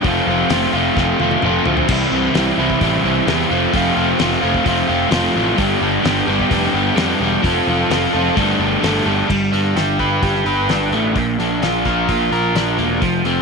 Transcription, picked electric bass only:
0, 0, Header, 1, 2, 480
1, 0, Start_track
1, 0, Tempo, 463679
1, 42, Time_signature, 4, 2, 24, 8
1, 13887, End_track
2, 0, Start_track
2, 0, Title_t, "Picked electric bass"
2, 0, Program_c, 0, 34
2, 45, Note_on_c, 0, 29, 103
2, 204, Note_off_c, 0, 29, 0
2, 283, Note_on_c, 0, 29, 99
2, 442, Note_off_c, 0, 29, 0
2, 519, Note_on_c, 0, 29, 89
2, 680, Note_off_c, 0, 29, 0
2, 759, Note_on_c, 0, 29, 88
2, 919, Note_off_c, 0, 29, 0
2, 999, Note_on_c, 0, 29, 94
2, 1159, Note_off_c, 0, 29, 0
2, 1242, Note_on_c, 0, 29, 84
2, 1401, Note_off_c, 0, 29, 0
2, 1476, Note_on_c, 0, 29, 93
2, 1636, Note_off_c, 0, 29, 0
2, 1715, Note_on_c, 0, 38, 93
2, 1875, Note_off_c, 0, 38, 0
2, 1956, Note_on_c, 0, 36, 96
2, 2116, Note_off_c, 0, 36, 0
2, 2195, Note_on_c, 0, 36, 89
2, 2355, Note_off_c, 0, 36, 0
2, 2436, Note_on_c, 0, 36, 88
2, 2595, Note_off_c, 0, 36, 0
2, 2669, Note_on_c, 0, 36, 90
2, 2830, Note_off_c, 0, 36, 0
2, 2911, Note_on_c, 0, 33, 93
2, 3072, Note_off_c, 0, 33, 0
2, 3146, Note_on_c, 0, 36, 88
2, 3308, Note_off_c, 0, 36, 0
2, 3388, Note_on_c, 0, 40, 95
2, 3549, Note_off_c, 0, 40, 0
2, 3630, Note_on_c, 0, 29, 92
2, 3790, Note_off_c, 0, 29, 0
2, 3871, Note_on_c, 0, 29, 102
2, 4030, Note_off_c, 0, 29, 0
2, 4109, Note_on_c, 0, 29, 93
2, 4269, Note_off_c, 0, 29, 0
2, 4347, Note_on_c, 0, 29, 85
2, 4508, Note_off_c, 0, 29, 0
2, 4586, Note_on_c, 0, 29, 90
2, 4746, Note_off_c, 0, 29, 0
2, 4824, Note_on_c, 0, 29, 93
2, 4985, Note_off_c, 0, 29, 0
2, 5064, Note_on_c, 0, 29, 93
2, 5225, Note_off_c, 0, 29, 0
2, 5299, Note_on_c, 0, 29, 92
2, 5462, Note_off_c, 0, 29, 0
2, 5548, Note_on_c, 0, 33, 93
2, 5707, Note_off_c, 0, 33, 0
2, 5785, Note_on_c, 0, 31, 103
2, 5945, Note_off_c, 0, 31, 0
2, 6018, Note_on_c, 0, 31, 97
2, 6180, Note_off_c, 0, 31, 0
2, 6265, Note_on_c, 0, 31, 88
2, 6425, Note_off_c, 0, 31, 0
2, 6497, Note_on_c, 0, 31, 94
2, 6659, Note_off_c, 0, 31, 0
2, 6740, Note_on_c, 0, 29, 97
2, 6901, Note_off_c, 0, 29, 0
2, 6975, Note_on_c, 0, 31, 93
2, 7137, Note_off_c, 0, 31, 0
2, 7213, Note_on_c, 0, 41, 96
2, 7376, Note_off_c, 0, 41, 0
2, 7456, Note_on_c, 0, 28, 94
2, 7618, Note_off_c, 0, 28, 0
2, 7699, Note_on_c, 0, 29, 104
2, 7860, Note_off_c, 0, 29, 0
2, 7945, Note_on_c, 0, 29, 103
2, 8104, Note_off_c, 0, 29, 0
2, 8179, Note_on_c, 0, 29, 94
2, 8340, Note_off_c, 0, 29, 0
2, 8431, Note_on_c, 0, 29, 93
2, 8588, Note_off_c, 0, 29, 0
2, 8663, Note_on_c, 0, 31, 97
2, 8822, Note_off_c, 0, 31, 0
2, 8897, Note_on_c, 0, 31, 94
2, 9059, Note_off_c, 0, 31, 0
2, 9148, Note_on_c, 0, 31, 96
2, 9306, Note_off_c, 0, 31, 0
2, 9379, Note_on_c, 0, 31, 93
2, 9540, Note_off_c, 0, 31, 0
2, 9624, Note_on_c, 0, 31, 90
2, 9846, Note_off_c, 0, 31, 0
2, 9866, Note_on_c, 0, 31, 84
2, 10087, Note_off_c, 0, 31, 0
2, 10105, Note_on_c, 0, 31, 73
2, 10328, Note_off_c, 0, 31, 0
2, 10348, Note_on_c, 0, 31, 83
2, 10570, Note_off_c, 0, 31, 0
2, 10584, Note_on_c, 0, 31, 82
2, 10808, Note_off_c, 0, 31, 0
2, 10814, Note_on_c, 0, 31, 78
2, 11043, Note_off_c, 0, 31, 0
2, 11066, Note_on_c, 0, 31, 82
2, 11290, Note_off_c, 0, 31, 0
2, 11300, Note_on_c, 0, 33, 77
2, 11527, Note_off_c, 0, 33, 0
2, 11547, Note_on_c, 0, 34, 93
2, 11772, Note_off_c, 0, 34, 0
2, 11789, Note_on_c, 0, 34, 88
2, 12013, Note_off_c, 0, 34, 0
2, 12039, Note_on_c, 0, 34, 78
2, 12259, Note_off_c, 0, 34, 0
2, 12268, Note_on_c, 0, 34, 85
2, 12494, Note_off_c, 0, 34, 0
2, 12514, Note_on_c, 0, 34, 83
2, 12738, Note_off_c, 0, 34, 0
2, 12751, Note_on_c, 0, 34, 84
2, 12977, Note_off_c, 0, 34, 0
2, 12993, Note_on_c, 0, 34, 87
2, 13219, Note_off_c, 0, 34, 0
2, 13235, Note_on_c, 0, 28, 85
2, 13460, Note_off_c, 0, 28, 0
2, 13477, Note_on_c, 0, 29, 95
2, 13702, Note_off_c, 0, 29, 0
2, 13716, Note_on_c, 0, 29, 86
2, 13887, Note_off_c, 0, 29, 0
2, 13887, End_track
0, 0, End_of_file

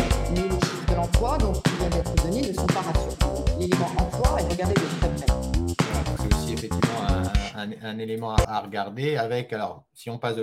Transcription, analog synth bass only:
0, 0, Header, 1, 2, 480
1, 0, Start_track
1, 0, Key_signature, -2, "minor"
1, 0, Tempo, 517241
1, 99, Time_signature, 4, 2, 24, 8
1, 7838, End_track
2, 0, Start_track
2, 0, Title_t, "Analog synth bass"
2, 0, Program_c, 0, 38
2, 99, Note_on_c, 0, 31, 115
2, 366, Note_off_c, 0, 31, 0
2, 466, Note_on_c, 0, 36, 81
2, 548, Note_off_c, 0, 36, 0
2, 817, Note_on_c, 0, 34, 82
2, 993, Note_off_c, 0, 34, 0
2, 1061, Note_on_c, 0, 31, 93
2, 1300, Note_on_c, 0, 36, 94
2, 1314, Note_off_c, 0, 31, 0
2, 1475, Note_off_c, 0, 36, 0
2, 1669, Note_on_c, 0, 34, 82
2, 1750, Note_off_c, 0, 34, 0
2, 1779, Note_on_c, 0, 36, 86
2, 1872, Note_off_c, 0, 36, 0
2, 1908, Note_on_c, 0, 34, 77
2, 1989, Note_off_c, 0, 34, 0
2, 2019, Note_on_c, 0, 36, 99
2, 2286, Note_off_c, 0, 36, 0
2, 2389, Note_on_c, 0, 39, 86
2, 2470, Note_off_c, 0, 39, 0
2, 2738, Note_on_c, 0, 36, 76
2, 2913, Note_off_c, 0, 36, 0
2, 2982, Note_on_c, 0, 36, 102
2, 3220, Note_on_c, 0, 41, 93
2, 3234, Note_off_c, 0, 36, 0
2, 3394, Note_off_c, 0, 41, 0
2, 3460, Note_on_c, 0, 48, 98
2, 3552, Note_off_c, 0, 48, 0
2, 3700, Note_on_c, 0, 38, 92
2, 3792, Note_off_c, 0, 38, 0
2, 3829, Note_on_c, 0, 36, 86
2, 3910, Note_off_c, 0, 36, 0
2, 3940, Note_on_c, 0, 38, 107
2, 4207, Note_off_c, 0, 38, 0
2, 4308, Note_on_c, 0, 41, 74
2, 4389, Note_off_c, 0, 41, 0
2, 4660, Note_on_c, 0, 38, 83
2, 4834, Note_off_c, 0, 38, 0
2, 4903, Note_on_c, 0, 36, 97
2, 5142, Note_on_c, 0, 41, 91
2, 5156, Note_off_c, 0, 36, 0
2, 5316, Note_off_c, 0, 41, 0
2, 5507, Note_on_c, 0, 38, 79
2, 5589, Note_off_c, 0, 38, 0
2, 5620, Note_on_c, 0, 35, 91
2, 5712, Note_off_c, 0, 35, 0
2, 5747, Note_on_c, 0, 36, 84
2, 5829, Note_off_c, 0, 36, 0
2, 5860, Note_on_c, 0, 39, 110
2, 6127, Note_off_c, 0, 39, 0
2, 6227, Note_on_c, 0, 41, 90
2, 6309, Note_off_c, 0, 41, 0
2, 6579, Note_on_c, 0, 42, 78
2, 6754, Note_off_c, 0, 42, 0
2, 7778, Note_on_c, 0, 31, 124
2, 7838, Note_off_c, 0, 31, 0
2, 7838, End_track
0, 0, End_of_file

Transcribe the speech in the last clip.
Mais les chiffres de l'emploi donc, qui viennent d'être donnés ne sont pas rassurants. Donc l'élément emploi est regardé de très près. Voilà, donc c'est aussi effectivement un, élément à, regarder avec, alors si on passe de